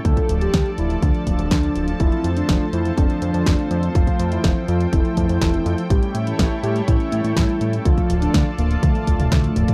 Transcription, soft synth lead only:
X:1
M:4/4
L:1/16
Q:1/4=123
K:F
V:1 name="Soft synth lead"
A2 z G2 z E2 D6- D z | E2 z D2 z E2 D6- D z | F2 z E2 z F2 E6- E z | G2 z E2 z G2 E6- E z |
F2 z D2 z B,2 A,6- A, z |]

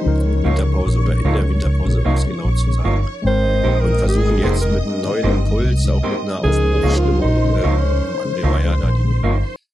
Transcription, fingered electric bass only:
X:1
M:4/4
L:1/16
Q:1/4=75
K:Dblyd
V:1 name="Fingered electric bass" clef=bass
D,,2 D,,2 B,,,2 D,,2 D,, B,,, C,, z B,,,2 G,,, z | A,,,2 B,,,2 A,,,2 F,,,2 z2 G,,,2 C,,2 z2 | D,,2 D,,2 B,,,2 D,,2 z2 D,,2 B,,,2 G,,, z |]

